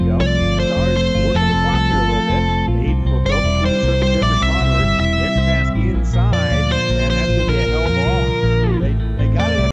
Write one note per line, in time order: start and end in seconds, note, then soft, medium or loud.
0.00 0.17 F1 medium
0.00 1.33 F3 medium
0.00 0.19 A3 medium
0.00 0.76 C4 soft
0.00 0.38 F4 medium
0.19 0.40 C2 medium
0.19 0.56 A3 soft
0.19 0.59 D5 medium
0.39 0.63 G1 medium
0.39 1.14 F4 medium
0.57 0.95 A3 medium
0.57 0.95 C5 medium
0.76 1.09 F1 medium
0.76 1.53 C4 medium
0.96 1.71 A3 medium
0.96 1.36 C5 medium
1.15 1.31 G1 medium
1.15 1.90 F4 medium
1.34 1.51 F1 medium
1.34 2.87 F3 medium
1.34 1.74 A4 medium
1.53 1.70 F1 medium
1.53 2.30 C4 medium
1.72 1.89 C2 medium
1.72 2.10 A3 medium
1.72 2.66 A4 medium
1.91 2.16 G1 medium
1.91 2.67 F4 medium
2.11 2.48 A3 medium
2.29 2.62 F1 medium
2.29 3.06 C4 medium
2.49 2.92 A3 medium
2.68 2.84 A#1 medium
2.68 2.91 F4 medium
2.86 3.03 C2 medium
2.86 4.40 C3 medium
3.05 3.22 C2 medium
3.05 3.83 C4 medium
3.24 3.41 G1 medium
3.24 3.62 G3 medium
3.24 3.65 D5 medium
3.44 3.69 E1 medium
3.44 4.21 E4 medium
3.63 4.01 G3 medium
3.63 4.01 C5 medium
3.83 4.16 C2 loud
3.83 3.93 A#3 medium
3.93 4.59 C4 soft
4.02 4.78 G3 medium
4.02 4.22 C5 medium
4.21 4.38 A#1 medium
4.21 4.98 E4 medium
4.21 4.42 D5 medium
4.41 4.58 C2 medium
4.41 5.94 C3 medium
4.41 4.98 E5 medium
4.60 4.80 C2 medium
4.60 5.36 C4 medium
4.79 4.96 G1 medium
4.79 5.17 G3 medium
4.98 5.23 E1 medium
4.98 5.74 E4 medium
4.98 5.72 E5 medium
5.18 5.55 G3 medium
5.36 5.69 C2 medium
5.36 5.99 C4 medium
5.57 5.98 G3 medium
5.75 5.91 A1 medium
5.75 5.98 E4 medium
5.94 6.11 A#1 medium
5.94 7.46 A#2 medium
6.13 6.30 A#1 medium
6.13 6.89 A#3 medium
6.32 6.48 F2 medium
6.32 7.08 F3 soft
6.32 6.72 D5 medium
6.50 6.75 D2 medium
6.50 7.27 F4 medium
6.72 8.22 D3 medium
6.72 7.07 C5 medium
6.89 7.22 A#1 medium
6.89 7.65 A#3 medium
7.10 7.85 F3 medium
7.10 7.49 C5 medium
7.28 7.45 A1 medium
7.28 8.03 F4 medium
7.47 7.64 A#1 loud
7.47 8.81 A#2 medium
7.47 7.85 A#4 medium
7.66 7.87 A#1 medium
7.66 8.42 A#3 medium
7.86 8.02 F2 medium
7.86 8.61 F3 soft
7.86 8.78 A#4 medium
8.05 8.30 C2 medium
8.05 8.85 F4 medium
8.24 8.85 D3 medium
8.43 8.76 A#1 medium
8.43 8.85 A#3 medium
8.62 8.85 F3 medium
8.81 9.14 A1 medium
8.81 8.99 A2 medium
9.00 9.71 A2 medium
9.19 9.36 A1 medium
9.19 9.71 C4 medium
9.39 9.55 E2 medium
9.39 9.71 A3 medium
9.39 9.71 D5 medium
9.58 9.71 C2 medium
9.58 9.71 E4 medium